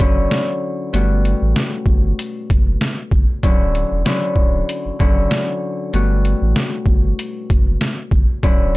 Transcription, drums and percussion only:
0.00 kick medium
0.00 closed hi-hat medium
0.31 snare loud
0.31 closed hi-hat medium
0.94 closed hi-hat medium
1.25 closed hi-hat medium
1.56 snare loud
1.56 closed hi-hat medium
1.86 kick medium
2.19 closed hi-hat loud
2.50 kick medium
2.50 closed hi-hat medium
2.81 snare loud
2.81 closed hi-hat medium
3.11 kick medium
3.43 kick loud
3.43 closed hi-hat medium
3.75 closed hi-hat medium
4.06 snare loud
4.06 closed hi-hat medium
4.36 kick medium
4.69 closed hi-hat loud
5.00 kick medium
5.00 closed hi-hat medium
5.31 snare loud
5.31 closed hi-hat medium
5.94 closed hi-hat medium
6.25 closed hi-hat medium
6.56 snare loud
6.56 closed hi-hat medium
6.86 kick medium
7.19 closed hi-hat loud
7.50 kick medium
7.50 closed hi-hat medium
7.81 snare loud
7.81 closed hi-hat medium
8.11 kick loud
8.43 kick loud
8.43 closed hi-hat medium

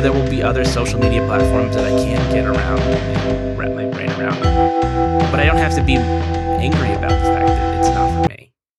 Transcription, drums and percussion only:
0.13 snare soft
0.26 ride medium
0.64 snare loud
0.64 ride medium
0.87 ride soft
1.02 kick medium
1.02 ride medium
1.40 kick loud
1.40 ride medium
1.78 open hi-hat medium
2.16 snare loud
2.16 ride medium
2.54 snare medium
2.54 ride medium
2.77 snare loud
2.77 ride medium
2.92 snare loud
2.92 ride medium
3.15 snare loud
3.15 ride medium
3.30 ride medium
3.92 snare soft
4.07 snare medium
4.30 snare medium
4.44 kick loud
4.44 ride medium
4.82 ride medium
5.20 snare loud
5.20 ride medium
5.43 kick loud
5.58 ride medium
5.81 kick medium
5.96 ride medium
6.20 snare soft
6.34 ride medium
6.72 snare loud
6.72 ride medium
6.94 ride soft
7.10 kick medium
7.10 ride medium
7.47 kick loud
7.47 ride medium
7.86 open hi-hat medium
8.24 ride medium

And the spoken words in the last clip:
there will be other social media platforms that I can get around and, and wrap my brain around. But I don't have to be angry about the fact that it's not for me.